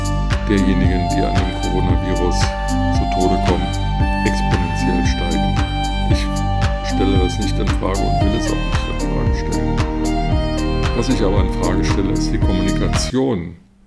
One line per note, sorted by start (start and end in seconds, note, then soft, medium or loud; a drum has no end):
0.00 8.18 G1 medium
0.00 8.21 G3 medium
0.00 0.28 D5 medium
0.00 8.97 D5 medium
0.00 1.21 F5 medium
0.00 10.05 A5 medium
0.05 shaker medium
0.32 0.86 D5 medium
0.32 kick loud
0.32 clap loud
0.58 0.89 C4 medium
0.58 shaker medium
0.70 9.61 G5 loud
0.84 1.38 F5 medium
0.84 kick loud
1.10 1.26 D4 medium
1.10 shaker medium
1.37 1.68 D4 medium
1.37 1.76 G5 loud
1.37 kick loud
1.37 clap loud
1.63 shaker medium
1.89 2.20 D4 medium
1.89 2.39 D5 medium
1.89 kick loud
2.16 shaker medium
2.42 2.97 D5 loud
2.42 kick loud
2.42 clap loud
2.68 3.00 C4 medium
2.68 shaker medium
2.95 3.50 F5 loud
2.95 kick loud
3.21 3.37 D4 medium
3.21 shaker medium
3.47 3.78 D4 medium
3.47 3.88 G5 loud
3.47 kick loud
3.47 clap loud
3.73 shaker medium
4.00 4.31 D4 medium
4.00 4.49 A5 loud
4.00 kick loud
4.26 shaker medium
4.52 5.07 A5 loud
4.52 kick loud
4.52 clap loud
4.79 5.10 C4 medium
4.79 shaker medium
5.05 5.58 G5 loud
5.05 kick loud
5.31 5.47 D4 medium
5.31 shaker medium
5.58 5.89 D4 medium
5.58 6.13 G5 loud
5.58 kick loud
5.58 clap medium
5.84 shaker medium
6.10 6.41 D4 medium
6.10 6.63 D5 loud
6.10 kick loud
6.36 shaker medium
6.63 6.92 D5 medium
6.63 kick loud
6.63 clap loud
6.89 7.21 C4 medium
6.89 7.69 G5 loud
6.89 shaker medium
7.16 kick loud
7.42 7.58 D4 medium
7.42 shaker medium
7.68 8.00 D4 medium
7.68 kick loud
7.68 clap medium
7.95 8.22 F5 loud
7.95 shaker medium
8.21 13.10 D#1 medium
8.21 13.10 D#3 medium
8.21 8.52 D#4 medium
8.21 8.49 D#5 loud
8.21 kick loud
8.47 9.01 C5 loud
8.47 shaker medium
8.59 13.10 A#3 medium
8.74 kick loud
8.74 clap medium
8.87 13.10 G4 medium
8.99 9.31 D4 medium
8.99 10.06 A#4 loud
8.99 12.61 F5 medium
8.99 shaker medium
9.27 kick loud
9.53 9.68 D#4 medium
9.53 shaker medium
9.79 10.10 D#4 medium
9.79 kick loud
9.79 clap medium
10.04 10.31 F5 loud
10.04 shaker medium
10.31 10.63 D#4 loud
10.31 10.59 D#5 loud
10.31 kick loud
10.57 11.11 C5 loud
10.57 shaker medium
10.84 kick medium
10.84 clap medium
11.10 11.41 D4 medium
11.10 12.15 A#4 medium
11.10 shaker medium
11.37 kick loud
11.63 11.79 D#4 medium
11.63 shaker medium
11.89 12.21 D#4 medium
11.89 kick loud
11.89 clap medium
12.16 shaker medium
12.42 12.73 D#4 loud
12.42 12.85 D#5 medium
12.42 13.10 D#6 medium
12.42 kick loud
12.68 shaker medium
12.88 12.97 F5 medium
12.94 13.10 D#5 loud
12.94 kick loud
12.94 clap loud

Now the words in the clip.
derjenigen, die an dem Coronavirus zu Tode kommen, exponentiell steigen. Ich stelle das nicht in Frage und will es auch nicht in Frage stellen. Was ich aber in Frage stelle, ist die Kommunikation